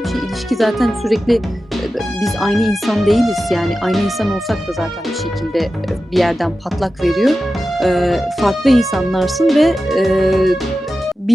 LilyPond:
<<
  \new Staff \with { instrumentName = "Analog polysynth" } { \time 4/4 \key aes \dorian \tempo 4 = 108 b'8 fis'8 aes'4 r4. aes''8~ | aes''4 ees''8 f''4. ees''4 | ees''8 bes'8 ces''4 r2 | r8 des''4 f''4 f''8 ees''8 des''8~ |
des''2.~ des''8 ees''8 | }
  \new Staff \with { instrumentName = "FM bass" } { \clef bass \time 4/4 \key aes \dorian b,,16 r16 b,,16 r8 b,,16 b,,16 r8 b,,16 b,,16 r16 b,,16 r16 b,,16 r16 | aes,,16 r16 aes,,16 r8 aes,,16 aes,,16 r8 aes,,16 aes,,16 r16 aes,,16 r16 aes,,16 r16 | aes,,16 r16 aes,,16 r8 aes,,16 aes,,16 r8 aes,,16 aes,,16 r16 aes,,16 r16 aes,,16 r16 | des,16 r16 des,16 r8 des,16 des,16 r8 des,16 des,16 r16 des,16 r16 des,16 r16 |
des,16 r16 des,16 r8 des,16 des,16 r8 des,16 des,16 r16 des,16 r16 des,16 r16 | }
  \new DrumStaff \with { instrumentName = "Drums" } \drummode { \time 4/4 bd4 sn4 bd8 bd8 sn4 | bd4 sn8 bd8 bd4 sn4 | bd4 sn4 bd8 bd8 sn4 | bd4 sn8 bd8 bd4 sn4 |
<hh bd>8 hh16 hh16 <hh sn>8 hh16 hh16 <hh bd>8 <hh bd>16 hh16 <hh sn>8 hh16 hh16 | }
>>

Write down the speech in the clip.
bir şey. İlişki zaten sürekli e, biz aynı insan değiliz. Yani aynı insan olsak da zaten bir şekilde bir yerden patlak veriyor E, farklı insanlarsın ve e, bir